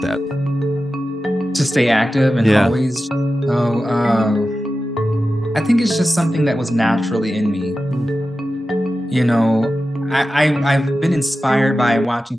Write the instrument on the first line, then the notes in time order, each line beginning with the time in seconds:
marimba
Already playing: F#3
0.00 C#4
0.15 A4
0.31 C#3
0.46 C#4
0.62 A4
0.94 C#4
1.24 F#3 A4
1.41 C#4
1.72 A4
1.87 C#4
2.18 C#3 A4
2.50 C#4
2.65 A4
2.96 C#4
3.11 C#3 C#4
3.42 G#4
3.73 C#4
3.88 G#4
4.05 G#3
4.19 C#4
4.35 G#4
4.66 C#4
4.97 A2 A4
5.13 C#4
5.45 A4
5.60 C#4
5.90 E3 A4
6.22 C#4
6.38 A4
6.68 C#4
6.83 F#3 C#4
7.13 A4
7.46 C#4
7.61 A4
7.77 C#3
7.93 C#4
8.08 A4
8.39 C#4
8.69 F#3 A4
8.86 C#4
9.16 A4
9.33 C#4
9.63 C#3 A4
9.95 C#4
10.11 A4
10.41 C#4
10.56 C#3 C#4
10.87 G#4
11.03 C#4
11.49 G#3 G#4
11.80 C#4
11.95 G#4